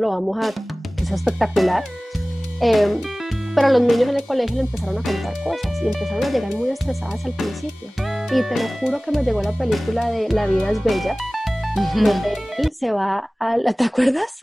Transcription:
0.42 snare
0.56 high tom
0.70 mid tom
0.85 floor tom
0.98 E2, kick, ride
1.28 ride
1.56 E3 G#3 D4 F#4 E5, snare, ride
1.75 D5
1.86 B4, ride
2.15 E2, kick, ride
2.44 ride
2.73 E3 G#3 D4 F#4, snare, ride
3.02 G4, ride
3.20 E4
3.31 G#2, kick, ride
3.61 ride
3.89 E3 G#3 D4 F#4, snare, ride
4.19 ride
4.47 B1, kick, ride
4.77 E2, ride
5.05 E3 G#3 D4 F#4 G4, snare, ride
5.24 D5
5.35 ride
5.53 B4
5.63 E2 D5, kick, ride
5.93 D5, ride
6.22 E3 G#3 D4 F#4, snare, ride
6.51 ride
6.81 E2, kick, ride
7.11 ride
7.39 E3 G#3 D4 F#4, snare, ride
7.69 ride
7.98 G#2 G#4 E5, kick, ride
8.28 F#4 D5, ride
8.55 E3 G#3 D4 F#4 E5, snare, ride
8.86 ride
9.14 B1, kick, ride
9.43 E2, ride
9.72 E3 G#3 D4 F#4, snare, ride
10.02 ride
10.30 A1 C#4 G4 B4, kick, ride
10.60 ride
10.88 A3 C#4 G4 B4 G5, snare, ride
11.19 B5, ride
11.34 A5
11.47 A1 E5, kick, ride
11.64 A5
11.75 C#4 G4 B4 G5, ride
11.93 B4
12.05 A3 C#4 G4 B4 G5, snare, ride
12.23 E5
12.35 A4, ride
12.52 E5
12.64 C#2 C#4 G4 B4, kick, ride

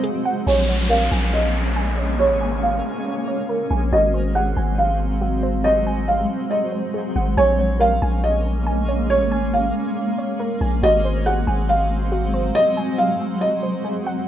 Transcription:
Already playing: F#3 G#3 C4 F#4 C5 G#5
0.03 G#4, closed hi-hat
0.25 F#5
0.46 A#1 G#3 A#3 C#4 G#4 C#5 G#5, downlifter
0.69 C#5
0.89 A#4 F5
1.11 A#1 G#5
1.33 D#5
1.76 G#5
1.98 C#5
2.19 C#5
2.30 G#1
2.41 G#5
2.63 F5
3.28 C#5
3.49 A#4
3.70 A#1 G#5
3.92 G#1 F#3 G#3 C4 F#4 C5 D#5
4.14 C5
4.35 G#4 F#5
4.57 G#1 G#5
4.78 F5
5.21 F#4
5.43 C5
5.64 D#5
5.87 G#5
6.08 F5
6.50 D#5
6.72 C5
6.94 G#4
7.16 G#1 F#5
7.37 A#1 G#3 A#3 C#4 G#4 C#5 G#5
7.59 C#5
7.80 A#4 F5
8.02 A#1 G#5
8.24 D#5
8.67 G#5
8.89 C#5
9.10 C#5
9.21 G#1
9.32 G#5
9.54 F5
10.18 C#5
10.40 A#4
10.61 A#1 G#5
10.83 G#1 F#3 G#3 C4 F#4 C5 D#5
11.05 C5
11.26 G#4 F#5
11.47 G#1 G#5
11.69 F5
12.12 F#4
12.34 C5
12.55 D#5
12.77 G#5
12.98 F5
13.41 D#5
13.63 C5
13.85 G#4
14.07 F#5

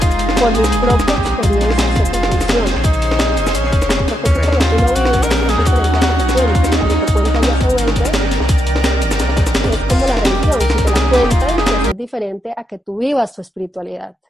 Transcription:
Already playing: F1 G#3 D#4 G#4
0.01 F4, kick, closed hi-hat, shaker
0.11 closed hi-hat, shaker
0.19 closed hi-hat
0.29 snare
0.36 snare, closed hi-hat, shaker
0.55 C2 G#4, closed hi-hat, shaker
0.64 snare, shaker
0.72 F1, closed hi-hat, shaker
0.82 snare
0.90 kick, closed hi-hat, shaker
1.00 snare, shaker
1.07 G4, snare, closed hi-hat, shaker
1.17 C2, kick
1.25 A#1 C#3 G#4 C5, snare, closed hi-hat, shaker
1.36 G4
1.43 A#1 F4, kick, closed hi-hat, shaker
1.53 shaker
1.61 snare, closed hi-hat
1.70 snare
1.78 snare, closed hi-hat, shaker
1.88 closed hi-hat
1.95 F1, kick, closed hi-hat
2.05 shaker
2.13 F1 F4, closed hi-hat, shaker
2.23 snare
2.31 kick, snare, closed hi-hat, shaker
2.41 snare, shaker
2.48 snare, closed hi-hat, shaker
2.58 snare
2.66 snare, closed hi-hat, shaker
2.75 A#1, snare
2.84 D#4, kick, closed hi-hat, shaker
2.93 closed hi-hat, shaker
3.02 closed hi-hat
3.11 snare
3.19 snare, closed hi-hat, shaker
3.37 F1, closed hi-hat, shaker
3.47 snare, shaker
3.55 A#1 C#4, closed hi-hat, shaker
3.64 snare
3.72 F1, kick, closed hi-hat, shaker
3.82 snare, shaker
3.89 snare, closed hi-hat, shaker
3.99 kick
4.07 F#3 C#4 D#4, snare, closed hi-hat, shaker
4.25 D#2 C#4, kick, closed hi-hat, shaker
4.35 shaker
4.43 snare, closed hi-hat
4.53 snare
4.60 F4, snare, closed hi-hat, shaker
4.70 closed hi-hat
4.78 A#1, kick, closed hi-hat
4.88 shaker
4.95 A#1 F#4, closed hi-hat, shaker
5.05 snare
5.12 kick, snare, closed hi-hat, shaker
5.23 A#4, snare, shaker
5.30 snare, closed hi-hat, shaker
5.41 snare
5.49 G#4, snare, closed hi-hat, shaker
5.58 D#2, snare
5.65 F#4, kick, closed hi-hat, shaker
5.76 closed hi-hat, shaker
5.84 closed hi-hat
5.94 snare
6.02 F#4, snare, closed hi-hat, shaker
6.20 A#1, closed hi-hat, shaker
6.29 snare, shaker
6.37 D#2 F4, closed hi-hat, shaker
6.47 snare
6.55 kick, closed hi-hat, shaker
6.64 snare, shaker
6.72 D#4, snare, closed hi-hat, shaker
6.82 A#1, kick
6.90 D#2, snare, closed hi-hat, shaker
7.08 C2 D#3 A#4 D5, kick, closed hi-hat, shaker
7.17 shaker
7.25 snare, closed hi-hat
7.35 snare
7.43 snare, closed hi-hat, shaker
7.53 closed hi-hat
7.61 G1, kick, closed hi-hat
7.70 shaker
7.78 G1, closed hi-hat, shaker
7.88 snare
7.95 kick, snare, closed hi-hat, shaker
8.05 snare, shaker
8.14 snare, closed hi-hat, shaker
8.23 snare
8.31 snare, closed hi-hat, shaker
8.40 C2, snare
8.49 kick, closed hi-hat, shaker
8.58 closed hi-hat, shaker
8.67 closed hi-hat
8.75 snare
8.84 snare, closed hi-hat, shaker
9.02 G1, closed hi-hat, shaker
9.11 snare, shaker
9.19 C2, snare, closed hi-hat, shaker
9.29 snare
9.37 A#1, kick, snare, closed hi-hat, shaker
9.47 snare, shaker
9.54 G1, snare, closed hi-hat, shaker
9.64 kick, snare, closed hi-hat
9.72 snare, closed hi-hat, shaker
9.82 G1
9.90 F1 G#3 D#4 F4 G4, kick, closed hi-hat, crash, shaker
9.99 shaker
10.07 snare, closed hi-hat
10.17 snare
10.25 G4, snare, closed hi-hat, shaker
10.35 closed hi-hat
10.43 C2, kick, closed hi-hat
10.52 shaker
10.60 C2 A#4, closed hi-hat, shaker
10.70 snare
10.78 kick, snare, closed hi-hat, shaker
10.87 G#4, snare, shaker
10.96 snare, closed hi-hat, shaker
11.05 snare
11.13 G4, snare, closed hi-hat, shaker
11.23 F1, snare
11.30 F4, kick, closed hi-hat, shaker
11.40 closed hi-hat, shaker
11.48 closed hi-hat
11.58 G#4, snare
11.66 snare, closed hi-hat, shaker
11.84 C2 A#4, closed hi-hat, shaker

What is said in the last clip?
por mi propia experiencia sé que funcionan. Porque es que cuando tú lo vives es diferente a que te cuenten. Cuando te cuentan ya se vuelve, es como la religión. Si te la cuentan, pues es diferente a que tú vivas tu espiritualidad.